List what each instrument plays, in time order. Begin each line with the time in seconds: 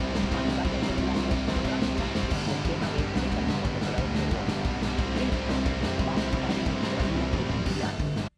Already playing: overdriven electric guitar C3
0.00 picked electric bass C2, overdriven electric guitar G3 C4 E4
0.14 picked electric bass C2, overdriven electric guitar C3 G3 C4 E4, snare
0.23 kick
0.32 picked electric bass C2, overdriven electric guitar C3 G3 C4 E4, kick, crash
0.48 snare
0.65 picked electric bass C2, overdriven electric guitar C3 G3 C4 E4, kick, crash
0.81 picked electric bass C3, overdriven electric guitar C3 G3 C4 E4, snare
0.90 kick
0.98 picked electric bass C2, overdriven electric guitar C3 G3 C4 E4, kick, crash
1.15 picked electric bass C2, snare
1.31 picked electric bass C2, overdriven electric guitar C3 G3 C4 E4, kick, crash
1.48 picked electric bass C2, overdriven electric guitar C3 G3 C4 E4, snare
1.56 kick
1.64 picked electric bass C2, overdriven electric guitar C3 G3 C4 E4, kick, crash
1.82 picked electric bass C2, snare
1.98 picked electric bass C2, overdriven electric guitar C3 G3 C4 E4, kick, crash
2.15 picked electric bass F#1, overdriven electric guitar C3 G3 C4 E4, snare
2.23 kick
2.31 picked electric bass G1, overdriven electric guitar G2 D3 G3 B3 D4, kick, crash
2.48 overdriven electric guitar G2 D3 G3 B3 D4, snare
2.64 picked electric bass G1, overdriven electric guitar G2 D3 G3 B3 D4, kick, ride
2.81 picked electric bass G1, overdriven electric guitar G2 D3 G3 B3 D4, snare
2.98 picked electric bass G1, overdriven electric guitar G2 D3 G3 B3 D4, kick, ride
3.14 picked electric bass C2, overdriven electric guitar G2 D3 G3 B3 D4, snare
3.31 picked electric bass D2, overdriven electric guitar G2 D3 G3 B3 D4, kick, ride
3.48 picked electric bass G1, overdriven electric guitar G2 D3 G3 B3 D4, snare
3.64 picked electric bass G1, overdriven electric guitar G2 D3 G3 B3 D4, kick, ride
3.81 picked electric bass G1, overdriven electric guitar G2 D3 G3 B3 D4, snare
3.98 picked electric bass D2, overdriven electric guitar G2 D3 G3 B3 D4, kick, ride
4.14 overdriven electric guitar G2 D3 G3 B3 D4, snare
4.31 picked electric bass G1, overdriven electric guitar G2 D3 G3 B3 D4, kick, ride
4.47 picked electric bass G1, overdriven electric guitar G2 D3 G3 B3 D4, snare
4.65 picked electric bass B1, overdriven electric guitar G2 D3 G3 B3 D4, kick, ride
4.82 overdriven electric guitar G2 D3 G3 B3 D4, snare
4.98 picked electric bass C2, overdriven electric guitar C3 G3 C4 E4, kick, ride
5.16 overdriven electric guitar C3 G3 C4 E4, snare
5.32 picked electric bass C2, overdriven electric guitar C3 G3 C4 E4, kick, ride
5.49 picked electric bass C2, overdriven electric guitar C3 G3 C4 E4, snare
5.66 picked electric bass C2, overdriven electric guitar C3 G3 C4 E4, kick, ride
5.83 picked electric bass F2, overdriven electric guitar C3 G3 C4 E4, snare
5.99 picked electric bass G1, overdriven electric guitar C3 G3 C4 E4, kick, ride
6.16 picked electric bass C2, overdriven electric guitar C3 G3 C4 E4, snare
6.32 picked electric bass C2, overdriven electric guitar C3 G3 C4 E4, kick, ride
6.49 picked electric bass C2, overdriven electric guitar C3 G3 C4 E4, snare
6.66 picked electric bass G2, overdriven electric guitar C3 G3 C4 E4, kick, ride
6.83 overdriven electric guitar C3 G3 C4 E4, snare
7.00 picked electric bass C2, overdriven electric guitar C3 G3 C4 E4, kick, snare
7.17 picked electric bass C2, overdriven electric guitar C3 G3 C4 E4, high tom
7.33 picked electric bass A1, overdriven electric guitar C3 G3 C4 E4, kick, mid tom
7.49 overdriven electric guitar C3 G3 C4 E4, floor tom
7.66 picked electric bass G1, overdriven electric guitar G2 D3 G3, kick, crash
7.83 picked electric bass G1, overdriven electric guitar G2 D3, snare
8.00 picked electric bass G1, overdriven electric guitar G2 D3, kick, open hi-hat
8.16 picked electric bass G1, overdriven electric guitar G2 D3, snare